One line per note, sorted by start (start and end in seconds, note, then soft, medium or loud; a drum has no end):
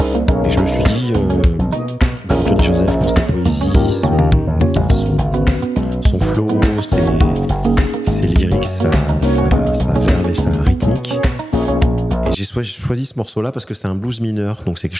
0.00 0.22 C2 medium
0.00 0.11 C#4 medium
0.00 0.17 C#4 medium
0.00 0.17 D#4 medium
0.00 0.17 G#4 medium
0.00 0.17 A#4 medium
0.00 open hi-hat medium
0.15 0.25 A#3 medium
0.15 closed hi-hat soft
0.28 0.51 B1 loud
0.28 0.51 A#3 medium
0.28 0.96 C#4 medium
0.28 0.40 D#4 medium
0.28 0.96 D#4 medium
0.28 0.52 G#4 medium
0.28 0.96 G#4 medium
0.28 0.96 A#4 medium
0.28 0.51 C#5 loud
0.28 kick loud
0.28 closed hi-hat medium
0.44 closed hi-hat soft
0.57 0.92 B1 loud
0.57 0.69 C#4 medium
0.57 closed hi-hat medium
0.72 0.83 G#3 medium
0.72 0.83 F#4 medium
0.72 0.83 B4 medium
0.72 muted clean electric guitar stroke soft
0.72 closed hi-hat medium
0.86 0.98 A#3 medium
0.86 0.98 G#4 medium
0.86 0.99 C#5 loud
0.86 muted clean electric guitar stroke soft
0.86 kick loud
0.86 snare loud
0.86 clap medium
1.01 1.13 G#3 medium
1.01 1.13 F#4 medium
1.01 1.12 B4 medium
1.01 closed hi-hat soft
1.14 1.38 C#2 medium
1.14 1.27 B3 medium
1.14 closed hi-hat medium
1.30 1.41 A#3 loud
1.30 1.41 C#4 medium
1.30 1.41 G#4 loud
1.30 1.41 C#5 loud
1.30 closed hi-hat medium
1.44 kick loud
1.44 closed hi-hat medium
1.59 1.70 B1 loud
1.59 closed hi-hat soft
1.72 1.95 B2 loud
1.72 1.86 A#3 medium
1.72 1.84 D#4 medium
1.72 1.86 G#4 medium
1.72 1.85 D#5 medium
1.72 closed hi-hat medium
1.88 closed hi-hat medium
2.01 2.14 B2 loud
2.01 muted clean electric guitar stroke soft
2.01 kick loud
2.01 snare loud
2.01 clap medium
2.17 closed hi-hat soft
2.30 2.42 A#1 loud
2.30 3.23 C#4 medium
2.30 2.42 C#4 medium
2.30 3.23 F4 medium
2.30 3.23 G#4 medium
2.30 3.23 A#4 medium
2.30 open hi-hat medium
2.45 2.56 B1 medium
2.45 2.56 A#3 medium
2.45 closed hi-hat soft
2.59 2.82 A#1 loud
2.59 2.83 A#3 medium
2.59 2.71 D#4 medium
2.59 2.83 G#4 medium
2.59 2.83 C#5 loud
2.59 kick loud
2.59 closed hi-hat medium
2.75 closed hi-hat soft
2.88 3.23 A#1 loud
2.88 3.00 C#4 medium
2.88 closed hi-hat medium
3.03 3.14 F3 medium
3.03 3.14 C#4 medium
3.03 3.14 A#4 loud
3.03 muted clean electric guitar stroke soft
3.03 closed hi-hat medium
3.17 3.29 A#3 medium
3.17 3.29 G#4 medium
3.17 3.29 C#5 medium
3.17 muted clean electric guitar stroke medium
3.17 kick loud
3.17 snare loud
3.17 clap medium
3.32 3.43 F3 medium
3.32 3.43 C#4 medium
3.32 3.43 A#4 medium
3.45 3.68 C#2 medium
3.45 3.57 A#3 medium
3.45 closed hi-hat medium
3.61 3.72 A#3 loud
3.61 3.72 C#4 medium
3.61 3.72 G#4 loud
3.61 3.72 C#5 loud
3.61 closed hi-hat medium
3.74 3.86 D#2 loud
3.74 4.44 C#4 medium
3.74 4.44 F4 medium
3.74 4.45 G4 medium
3.74 4.45 A#4 loud
3.74 kick loud
3.74 high tom medium
3.89 4.00 G2 medium
4.03 4.15 D#2 loud
4.03 4.16 A#3 medium
4.03 4.15 C#4 medium
4.03 4.16 G4 medium
4.03 4.16 D#5 medium
4.03 mid tom medium
4.18 4.29 D#2 medium
4.18 mid tom medium
4.32 4.44 D#3 loud
4.32 muted clean electric guitar stroke soft
4.32 kick loud
4.32 mid tom medium
4.47 4.58 D#2 loud
4.61 4.73 A#3 medium
4.61 4.78 C#4 medium
4.61 4.78 F4 medium
4.61 4.79 G4 medium
4.61 4.79 C#5 medium
4.61 floor tom loud
4.76 4.87 A1 medium
4.76 4.87 G3 medium
4.76 floor tom loud
4.90 5.13 G#1 loud
4.90 5.02 G#3 medium
4.90 5.15 B3 medium
4.90 5.15 C#4 medium
4.90 5.15 F#4 medium
4.90 5.15 A#4 medium
4.90 kick loud
4.90 closed hi-hat medium
5.06 closed hi-hat medium
5.18 5.53 G#1 medium
5.18 muted clean electric guitar stroke soft
5.18 closed hi-hat medium
5.34 6.00 B3 medium
5.34 5.44 B3 medium
5.34 6.01 C#4 medium
5.34 6.01 F#4 medium
5.34 6.01 B4 medium
5.34 closed hi-hat medium
5.47 muted clean electric guitar stroke soft
5.47 kick loud
5.47 snare loud
5.47 clap medium
5.62 5.73 B3 medium
5.62 closed hi-hat medium
5.76 5.99 B1 medium
5.76 5.88 G#3 medium
5.76 closed hi-hat medium
5.92 closed hi-hat soft
6.05 6.17 G#3 medium
6.05 kick loud
6.05 closed hi-hat medium
6.20 6.31 G#1 medium
6.20 6.32 F#3 loud
6.20 6.32 D#4 loud
6.20 6.32 B4 loud
6.20 muted clean electric guitar stroke soft
6.20 closed hi-hat medium
6.34 6.57 G#2 loud
6.34 closed hi-hat medium
6.49 6.61 F#3 medium
6.49 6.60 B3 medium
6.49 6.61 D#4 loud
6.49 6.61 B4 loud
6.49 closed hi-hat medium
6.63 6.75 G#2 loud
6.63 kick loud
6.63 snare loud
6.63 clap medium
6.78 6.89 D#4 medium
6.78 closed hi-hat medium
6.91 7.04 G#1 medium
6.91 7.16 A#3 loud
6.91 7.09 B3 medium
6.91 7.09 C#4 medium
6.91 7.16 F#4 loud
6.91 7.09 F#4 medium
6.91 7.10 A#4 medium
6.91 7.16 C#5 loud
6.91 muted clean electric guitar stroke soft
6.91 open hi-hat medium
7.07 7.18 G1 medium
7.07 7.18 C#4 medium
7.07 closed hi-hat soft
7.20 7.43 F#1 loud
7.20 7.46 A#3 medium
7.20 7.46 C#4 medium
7.20 7.46 D#4 medium
7.20 7.32 F#4 medium
7.20 7.46 G#4 medium
7.20 kick loud
7.20 closed hi-hat medium
7.36 closed hi-hat medium
7.49 7.84 F#1 loud
7.49 muted clean electric guitar stroke soft
7.49 closed hi-hat medium
7.64 8.31 A#3 medium
7.64 7.75 A#3 medium
7.64 8.31 C#4 medium
7.64 8.31 D#4 medium
7.64 8.32 G#4 medium
7.64 closed hi-hat medium
7.78 muted clean electric guitar stroke soft
7.78 kick loud
7.78 snare loud
7.78 clap medium
7.93 8.04 A#3 medium
7.93 closed hi-hat medium
8.07 8.30 G#1 medium
8.07 8.19 G#3 medium
8.07 closed hi-hat medium
8.22 closed hi-hat medium
8.36 8.48 G#3 medium
8.36 kick loud
8.36 closed hi-hat medium
8.51 8.62 F#1 loud
8.51 8.63 A#3 loud
8.51 8.63 F#4 loud
8.51 8.63 C#5 loud
8.51 muted clean electric guitar stroke soft
8.51 closed hi-hat medium
8.64 8.87 F#2 loud
8.64 closed hi-hat medium
8.80 8.91 A#3 medium
8.80 8.92 A#3 loud
8.80 8.92 F#4 loud
8.80 8.92 C#5 loud
8.80 closed hi-hat medium
8.93 9.16 C#2 medium
8.93 kick loud
8.93 snare loud
8.93 clap medium
9.09 9.20 D#4 medium
9.09 closed hi-hat medium
9.22 9.45 C2 medium
9.22 9.40 A#3 medium
9.22 9.48 A#3 loud
9.22 9.40 C#4 medium
9.22 9.40 D#4 medium
9.22 9.47 F#4 loud
9.22 9.40 A#4 medium
9.22 9.47 C#5 loud
9.22 muted clean electric guitar stroke soft
9.22 open hi-hat medium
9.38 9.49 C#4 medium
9.38 closed hi-hat soft
9.51 9.74 B1 loud
9.51 9.77 A#3 medium
9.51 9.63 B3 medium
9.51 9.77 C#4 medium
9.51 9.77 D#4 medium
9.51 9.77 G#4 medium
9.51 kick loud
9.51 closed hi-hat medium
9.67 closed hi-hat medium
9.80 10.15 B1 loud
9.80 muted clean electric guitar stroke soft
9.80 closed hi-hat medium
9.95 10.62 A#3 medium
9.95 10.62 C#4 medium
9.95 10.06 C#4 medium
9.95 10.62 D#4 medium
9.95 10.62 G#4 medium
9.95 closed hi-hat medium
10.09 muted clean electric guitar stroke soft
10.09 kick loud
10.09 snare loud
10.09 clap medium
10.24 10.35 C#4 medium
10.24 closed hi-hat soft
10.37 10.61 C#2 medium
10.37 10.50 B3 medium
10.37 closed hi-hat medium
10.53 closed hi-hat soft
10.67 10.79 B3 medium
10.67 kick loud
10.67 closed hi-hat medium
10.82 10.93 B1 medium
10.82 10.94 A#3 medium
10.82 10.94 G#4 loud
10.82 10.94 C#5 loud
10.82 muted clean electric guitar stroke soft
10.82 closed hi-hat medium
10.96 11.18 B2 loud
10.96 closed hi-hat medium
11.11 11.23 A#3 loud
11.11 11.21 C#4 medium
11.11 11.22 G#4 loud
11.11 11.23 C#5 loud
11.11 closed hi-hat medium
11.24 11.37 B2 loud
11.24 kick loud
11.24 snare loud
11.24 clap medium
11.39 11.50 D#4 medium
11.39 closed hi-hat medium
11.52 11.65 A#1 medium
11.52 12.11 A#3 medium
11.52 11.78 A#3 loud
11.52 12.11 C#4 medium
11.52 12.11 F4 medium
11.52 11.78 G#4 loud
11.52 12.11 G#4 medium
11.52 11.78 C#5 loud
11.52 muted clean electric guitar stroke soft
11.52 open hi-hat medium
11.68 11.79 B1 medium
11.68 11.79 C#4 medium
11.68 closed hi-hat soft
11.82 12.05 A#1 loud
11.82 11.94 A#3 medium
11.82 kick loud
11.82 closed hi-hat medium
11.98 closed hi-hat medium
12.11 12.35 A#1 loud
12.11 muted clean electric guitar stroke soft
12.11 closed hi-hat medium
12.26 12.35 A#3 medium
12.26 12.35 C#4 medium
12.26 12.35 F4 medium
12.26 12.35 G#4 medium
12.26 closed hi-hat medium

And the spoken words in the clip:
Et je me suis dit, euh, bah, Anthony Joseph pour sa poésie, son, son, son flow, ses, ses lyrics, sa, sa, sa verve et sa rythmique. Et j'ai choi- choisi ce morceau-là parce que c'est un blues mineur, donc c'est quelque